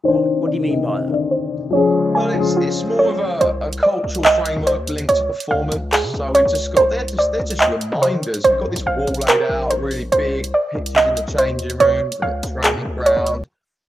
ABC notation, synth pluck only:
X:1
M:4/4
L:1/8
Q:1/4=143
K:Cm
V:1 name="Synth pluck"
c2 d2 e2 c2 | _d2 a2 F2 d2 | c2 d2 e2 c2 | _d2 f2 A2 d2 |
c2 d2 e2 c2 | c2 f2 B2 c2 | c2 d2 e2 c2 | _d2 f2 A2 d2 |]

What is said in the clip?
What what do you mean by that? Well, it's it's more of a, a cultural framework linked to performance. So we've just got they're just they're just reminders. We've got this wall laid out, really big pictures in the changing rooms and at the training ground.